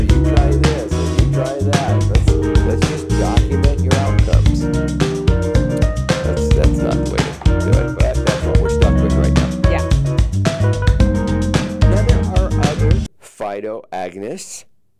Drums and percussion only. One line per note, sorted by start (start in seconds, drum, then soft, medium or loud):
0.09 kick loud
0.09 closed hi-hat loud
0.09 shaker medium
0.24 shaker medium
0.37 kick loud
0.37 closed hi-hat medium
0.52 shaker medium
0.64 snare loud
0.64 clap loud
0.64 closed hi-hat medium
0.64 shaker medium
0.78 shaker soft
0.91 open hi-hat medium
0.91 shaker medium
1.06 shaker medium
1.18 kick loud
1.18 closed hi-hat loud
1.18 shaker medium
1.33 shaker soft
1.45 closed hi-hat medium
1.45 shaker medium
1.60 shaker medium
1.73 snare loud
1.73 clap loud
1.73 closed hi-hat loud
1.73 shaker medium
1.88 shaker medium
2.01 closed hi-hat medium
2.01 shaker soft
2.15 kick loud
2.15 shaker medium
2.27 kick loud
2.27 closed hi-hat loud
2.27 shaker medium
2.43 shaker soft
2.55 kick medium
2.55 closed hi-hat medium
2.55 shaker medium
2.70 shaker medium
2.83 snare loud
2.83 clap medium
2.83 closed hi-hat medium
2.83 shaker medium
2.97 shaker medium
3.10 open hi-hat medium
3.10 shaker medium
3.25 shaker medium
3.36 kick loud
3.36 closed hi-hat loud
3.36 shaker medium
3.51 shaker soft
3.63 kick medium
3.63 closed hi-hat medium
3.63 shaker medium
3.78 shaker medium
3.92 snare loud
3.92 clap loud
3.92 closed hi-hat medium
3.92 shaker medium
4.06 shaker medium
4.19 kick loud
4.19 open hi-hat medium
4.19 shaker soft
4.33 kick loud
4.33 shaker medium
4.45 kick loud
4.45 closed hi-hat medium
4.45 shaker medium
4.61 shaker soft
4.74 closed hi-hat medium
4.88 closed hi-hat medium
4.88 shaker medium
5.01 snare loud
5.01 clap medium
5.01 shaker medium
5.15 closed hi-hat soft
5.15 shaker soft
5.28 kick medium
5.28 closed hi-hat medium
5.42 closed hi-hat soft
5.42 shaker medium
5.54 kick loud
5.54 closed hi-hat loud
5.54 shaker medium
5.70 shaker soft
5.82 kick medium
5.82 closed hi-hat medium
5.82 shaker medium
5.96 closed hi-hat soft
5.96 shaker medium
6.10 snare loud
6.10 clap medium
6.10 shaker medium
6.24 closed hi-hat soft
6.24 shaker medium
6.37 closed hi-hat medium
6.51 kick loud
6.51 closed hi-hat medium
6.51 shaker medium
6.63 kick loud
6.63 closed hi-hat medium
6.63 shaker medium
6.79 shaker soft
6.91 closed hi-hat medium
7.06 closed hi-hat medium
7.06 shaker medium
7.19 snare loud
7.19 clap medium
7.19 shaker medium
7.33 shaker soft
7.45 kick medium
7.45 closed hi-hat medium
7.60 closed hi-hat medium
7.60 shaker medium
7.73 kick loud
7.73 closed hi-hat loud
7.73 shaker medium
7.88 shaker soft
8.00 kick medium
8.00 closed hi-hat medium
8.00 shaker medium
8.14 closed hi-hat soft
8.14 shaker medium
8.28 snare loud
8.28 clap loud
8.28 shaker medium
8.43 shaker medium
8.55 kick loud
8.55 closed hi-hat medium
8.69 closed hi-hat soft
8.69 shaker medium
8.82 kick loud
8.82 closed hi-hat medium
8.82 shaker medium
8.97 shaker soft
9.10 closed hi-hat medium
9.24 closed hi-hat medium
9.24 shaker soft
9.37 snare loud
9.37 clap medium
9.37 shaker medium
9.51 closed hi-hat soft
9.51 shaker soft
9.64 kick medium
9.64 closed hi-hat medium
9.78 closed hi-hat soft
9.78 shaker medium
9.91 kick loud
9.91 closed hi-hat medium
9.91 shaker medium
10.06 closed hi-hat soft
10.06 shaker soft
10.18 kick medium
10.18 closed hi-hat medium
10.18 shaker medium
10.32 closed hi-hat soft
10.32 shaker medium
10.46 snare loud
10.46 clap loud
10.46 shaker medium
10.60 closed hi-hat soft
10.60 shaker medium
10.73 closed hi-hat medium
10.87 kick loud
10.87 closed hi-hat medium
10.87 shaker medium
11.00 kick loud
11.00 closed hi-hat medium
11.00 shaker medium
11.15 closed hi-hat soft
11.15 shaker soft
11.27 closed hi-hat medium
11.42 closed hi-hat medium
11.42 shaker medium
11.55 snare loud
11.55 clap medium
11.55 shaker medium
11.69 shaker soft
11.81 kick medium
11.81 closed hi-hat medium
11.96 closed hi-hat medium
11.96 shaker medium
12.09 kick loud
12.09 closed hi-hat loud
12.09 shaker medium
12.23 closed hi-hat soft
12.23 shaker soft
12.36 kick medium
12.36 closed hi-hat medium
12.36 shaker medium
12.51 closed hi-hat soft
12.51 shaker medium
12.64 snare loud
12.64 clap loud
12.64 shaker medium
12.79 shaker medium
12.91 kick loud
12.91 open hi-hat medium